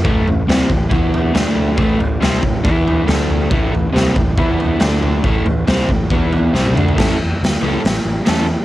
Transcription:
<<
  \new Staff \with { instrumentName = "Overdriven electric guitar" } { \clef bass \time 4/4 \key e \dorian \tempo 4 = 138 <a, e a>8 <a, e>8 <c g c'>8 <a, e>8 <e b e'>4 <d a d'>4 | <a, e a>8 <a, e>8 <c g c'>8 <a, e>8 <e b e'>4 <d a d'>4 | <a, e a>8 <a, e>8 <c g c'>8 <a, e>8 <e b e'>4 <d a d'>4 | <a, e a>8 <a, e>8 <c g c'>8 <a, e>8 <e b e'>4 <c g c'>8 <d a d'>8 |
<a, e a cis' e' a'>8 r4 <a, e a cis' e' a'>8 r4 <a, e a cis' e' a'>8 r8 | }
  \new Staff \with { instrumentName = "Fingered electric bass" } { \clef bass \time 4/4 \key e \dorian a,,8 a,,8 c,8 a,,8 e,4 d,4 | a,,8 a,,8 c,8 a,,8 e,4 d,4 | a,,8 a,,8 c,8 a,,8 e,4 d,4 | a,,8 a,,8 c,8 a,,8 e,4 c,8 d,8 |
a,,8 e,8 d,8 cis,8 a,,8 a,,8 e,4 | }
  \new DrumStaff \with { instrumentName = "Drums" } \drummode { \time 4/4 <bd tomfh>8 tomfh8 <sn tomfh>8 <bd tomfh>8 <bd tomfh>8 tomfh8 <sn tomfh>8 tomfh8 | <bd tomfh>8 tomfh8 <sn tomfh>8 <bd tomfh>8 <bd tomfh>8 tomfh8 <sn tomfh>8 tomfh8 | <bd tomfh>8 tomfh8 <sn tomfh>8 <bd tomfh>8 <bd tomfh>8 tomfh8 <sn tomfh>8 tomfh8 | <bd tomfh>8 tomfh8 <sn tomfh>8 <bd tomfh>8 <bd tomfh>8 tomfh8 sn16 tommh16 toml16 tomfh16 |
<cymc bd sn>4 <hho sn>4 <hho sn>4 <hho sn>4 | }
>>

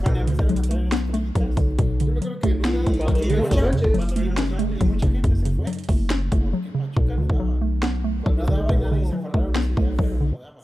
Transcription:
<<
  \new Staff \with { instrumentName = "Synth pluck" } { \clef bass \time 4/4 \key b \dorian \tempo 4 = 139 b,8 d8 fis8 a8 b8 a8 fis8 d8 | b,8 d8 fis8 a8 b8 a8 fis8 d8 | fis,8 cis8 fis8 a8 cis'8 a8 fis8 cis8 | fis,8 cis8 fis8 a8 cis'8 a8 fis8 cis8 |
b,8 d8 fis8 a8 b8 a8 fis8 d8 | b,8 d8 fis8 a8 b8 a8 fis8 d8 | }
  \new Staff \with { instrumentName = "808-style bass" } { \clef bass \time 4/4 \key b \dorian b,,8 d,16 b,,2~ b,,16 b,,8 b,,8 | b,,4 r8 b,,4 b,,8 b,,8. d16 | fis,,8 fis,16 fis,,2~ fis,,16 fis,,8 fis,,8 | fis,,8. fis,16 r8 fis,,4 fis,,8 r4 |
b,,8 d,16 b,,2~ b,,16 b,,8 b,,8 | b,,4 r8 b,,4 b,,8 b,,8. d16 | }
  \new DrumStaff \with { instrumentName = "Drums" } \drummode { \time 4/4 <hh bd>8 hh16 bd16 \tuplet 3/2 { hh16 hh16 hh16 hh16 r16 r16 } <hh sn>8 hh8 <hh bd>8 <hh bd>8 | <hh bd>8 hh8 hh8 <hh bd>8 \tuplet 3/2 { <hh sn>16 r16 r16 <hh bd>16 hh16 hh16 <hh bd>16 hh16 hh16 hh16 r16 r16 } | <hh bd>8 hh16 bd16 \tuplet 3/2 { hh16 hh16 hh16 hh16 r16 r16 } <hh sn>8 hh8 <hh bd>8 <hh bd>8 | <hh bd>8 hh8 hh32 hh32 hh32 hh32 <hho bd>8 <hh sn>8 <hh bd>8 r4 |
bd8. bd16 r4 sn4 bd8 bd8 | bd4 r8 bd8 sn8 bd8 bd4 | }
>>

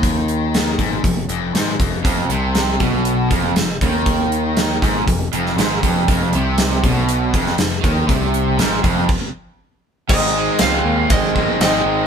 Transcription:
<<
  \new Staff \with { instrumentName = "Lead electric guitar" } { \time 4/4 \key f \minor \tempo 4 = 119 r1 | r1 | r1 | r1 |
r1 | ees''4 f''4 ees''4 ees''4 | }
  \new Staff \with { instrumentName = "Twelve-string acoustic guitar" } { \time 4/4 \key f \minor r1 | r1 | r1 | r1 |
r1 | <aes, ees aes c' ees' aes'>4 <aes c' ees' aes'>4. <aes c' ees' aes'>8 <aes c' ees' aes'>8 <aes c' ees' aes'>8 | }
  \new Staff \with { instrumentName = "Overdriven electric guitar" } { \clef bass \time 4/4 \key f \minor r1 | f,8 c4 b,4 f,8 f,8 ees8~ | ees4. aes,8 f,8 f,8 aes,8 f,8 | f,8 c4 b,4 f,8 f,8 ees8 |
c4 aes,8 f,8 r2 | aes,8 aes8 c'8 ees8 aes8 ees8 c'8 ees8 | }
  \new Staff \with { instrumentName = "Distorted electric guitar" } { \clef bass \time 4/4 \key f \minor ees4. aes,8 f,8 f,8 aes,8 f,8 | f,8 c4 b,4 f,8 f,8 ees8~ | ees4. aes,8 f,8 f,8 aes,8 f,8 | f,8 c4 b,4 f,8 f,8 ees8 |
c4 aes,8 f,8 r2 | <aes, ees aes>2~ <aes, ees aes>8 <aes, ees aes>8 <aes, ees aes>4 | }
  \new Staff \with { instrumentName = "Picked electric bass" } { \clef bass \time 4/4 \key f \minor ees,4. aes,,8 f,,8 f,,8 aes,,8 f,,8 | f,,8 c,4 b,,4 r8 f,,8 ees,8~ | ees,4. aes,,8 f,,8 f,,8 aes,,8 f,,8 | f,,8 c,4 b,,4 f,,8 f,,8 ees,8 |
c,4 aes,,8 f,,8 r2 | aes,,4 des,8 ees,8 aes,,4 aes,,8 aes,,8 | }
  \new DrumStaff \with { instrumentName = "Drums" } \drummode { \time 4/4 <hh bd>8 hh8 <hh sn>8 <hh bd>8 <hh bd>8 hh8 <hh sn>8 <hh bd>8 | <hh bd>8 hh8 <hh sn>8 <hh bd>8 hh8 <hh bd>8 <hh sn>8 <hh bd>8 | <hh bd>8 hh8 <hh sn>8 <hh bd sn>8 <hh bd>8 hh16 sn16 <hh sn>8 <hh bd>8 | <hh bd>8 hh8 <hh sn>8 <hh bd>8 hh8 <hh bd>16 sn16 <hh sn>8 <hh bd>8 |
<hh bd>8 hh8 <hh sn>8 <hh bd>8 <cymc bd>4 r4 | <cymc bd>4 <rb sn>4 <bd rb>8 bd8 <rb sn>4 | }
>>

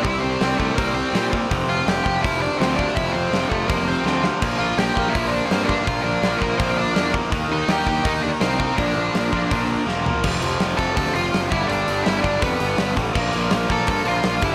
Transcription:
<<
  \new Staff \with { instrumentName = "Lead electric guitar" } { \time 4/4 \key bes \lydian \tempo 4 = 165 <e' e''>8 <c' c''>4 <a a'>8 <bes bes'>8 <c' c''>4 r8 | r8 <f' f''>8 <g' g''>8 <g' g''>8 <e' e''>8 <d' d''>8 <c' c''>8 <d' d''>8 | <e' e''>8 <c' c''>4 <a a'>8 <bes bes'>8 <c' c''>4 r8 | r8 <f' f''>8 <g' g''>8 <g' g''>8 <e' e''>8 <d' d''>8 <c' c''>8 <d' d''>8 |
<f' f''>8 <d' d''>4 <bes bes'>8 <c' c''>8 <d' d''>4 r8 | r8 <ees' ees''>8 <g' g''>8 <g' g''>8 <ees' ees''>8 <d' d''>8 <c' c''>4 | <d' d''>2. r4 | r4. <a' a''>8 <a' a''>8 <f' f''>4 <e' e''>8 |
<d' d''>4 <e' e''>8 <d' d''>8 <b b'>4. r8 | r4. <a' a''>8 <a' a''>8 <f' f''>4 <e' e''>8 | }
  \new Staff \with { instrumentName = "Distorted electric guitar" } { \clef bass \time 4/4 \key bes \lydian <c g c'>4 <c g c'>8 <c g c'>8 <c g c'>4 <c g c'>8 <c g c'>8 | <f, c f>4 <f, c f>8 <f, c f>8 <f, c f>4 <f, c f>8 <f, c f>8 | <f, c f>4 <f, c f>8 <f, c f>8 <f, c f>4 <f, c f>8 <f, c f>8 | <bes, f bes>4 <bes, f bes>8 <bes, f bes>8 <bes, f bes>4 <bes, f bes>8 <bes, f bes>8 |
<bes, f bes>4 <bes, f bes>8 <bes, f bes>8 <bes, f bes>4 <bes, f bes>8 <bes, f bes>8 | <ees bes ees'>4 <ees bes ees'>8 <ees bes ees'>8 <ees bes ees'>4 <ees bes ees'>8 <ees bes ees'>8 | <bes, f bes>4 <bes, f bes>8 <bes, f bes>8 <bes, f bes>4 <bes, f bes>8 <bes, f bes>8 | <f, c f>8 <f, c f>8 <f, c f>8 <f, c f>8 <f, c f>8 <f, c f>8 <f, c f>8 <g, d g>8 |
<g, d g>8 <g, d g>8 <g, d g>8 <g, d g>8 <g, d g>8 <g, d g>8 <g, d g>8 <g, d g>8 | <bes, f bes>8 <bes, f bes>8 <bes, f bes>8 <bes, f bes>8 <bes, f bes>8 <bes, f bes>8 <bes, f bes>8 <g, d g>8 | }
  \new Staff \with { instrumentName = "Overdriven electric guitar" } { \clef bass \time 4/4 \key bes \lydian <c g c'>4 <c g c'>8 <c g c'>8 <c g c'>4 <c g c'>8 <c g c'>8 | <f, c f>4 <f, c f>8 <f, c f>8 <f, c f>4 <f, c f>8 <f, c f>8 | <f, c f>4 <f, c f>8 <f, c f>8 <f, c f>4 <f, c f>8 <f, c f>8 | <bes, f bes>4 <bes, f bes>8 <bes, f bes>8 <bes, f bes>4 <bes, f bes>8 <bes, f bes>8 |
<bes, f bes>4 <bes, f bes>8 <bes, f bes>8 <bes, f bes>4 <bes, f bes>8 <bes, f bes>8 | <ees bes ees'>4 <ees bes ees'>8 <ees bes ees'>8 <ees bes ees'>4 <ees bes ees'>8 <ees bes ees'>8 | <bes, f bes>4 <bes, f bes>8 <bes, f bes>8 <bes, f bes>4 <bes, f bes>8 <bes, f bes>8 | <f, c f>8 <f, c f>8 <f, c f>8 <f, c f>8 <f, c f>8 <f, c f>8 <f, c f>8 <g, d g>8 |
<g, d g>8 <g, d g>8 <g, d g>8 <g, d g>8 <g, d g>8 <g, d g>8 <g, d g>8 <g, d g>8 | <bes, f bes>8 <bes, f bes>8 <bes, f bes>8 <bes, f bes>8 <bes, f bes>8 <bes, f bes>8 <bes, f bes>8 <g, d g>8 | }
  \new Staff \with { instrumentName = "Picked electric bass" } { \clef bass \time 4/4 \key bes \lydian c,8 c,8 c,8 c,8 c,4 bes,4 | f,,8 f,,8 f,,8 f,,8 f,,4 d,4 | f,,8 f,,8 f,,8 f,,8 f,,4 d,4 | bes,,8 bes,,8 bes,,8 bes,,8 bes,,4 g,4 |
bes,,8 bes,,8 bes,,8 bes,,8 bes,,4 e,4 | ees,8 ees,8 ees,8 ees,8 ees,4 c,4 | bes,,8 bes,,8 bes,,8 bes,,8 bes,,4 e,,4 | f,,8 f,,8 f,,8 f,,8 d,8 f,,8 fis,,8 g,,8 |
g,,8 g,,8 g,,8 g,,8 f,8 g,,8 g,,8 a,,8 | bes,,8 bes,,8 bes,,8 bes,,8 g,8 bes,,8 bes,,8 g,,8 | }
  \new DrumStaff \with { instrumentName = "Drums" } \drummode { \time 4/4 <hho bd>4 <hho sn>8 bd8 <hho bd>4 <hho sn>8 bd8 | <hho bd>4 <hho sn>8 bd8 <hho bd>4 <hho sn>8 bd8 | <hho bd>4 <hho sn>8 bd8 <hho bd>4 sn8 sn8 | <cymc hho bd>4 <hho sn>8 bd8 <hho bd>4 <hho sn>8 bd8 |
<hho bd>4 <hho sn>8 bd8 <hho bd>4 <hho sn>8 bd8 | <hho bd>4 <hho sn>8 bd8 <hho bd>4 <hho sn>8 bd8 | <hho bd>4 <hho sn>8 bd8 <hho bd>4 sn8 tomfh8 | <cymc bd>8 hho8 <hho sn>8 <hho bd>8 <hho bd>8 hho8 <hho sn>8 <hho bd>8 |
hho8 hho8 <hho sn>8 <hho bd>8 <hho bd>8 hho8 <hho sn>8 <hho bd>8 | <cymc bd>8 hho8 <hho sn>8 <hho bd>8 <hho bd>8 hho8 <hho sn>8 <hho bd>8 | }
>>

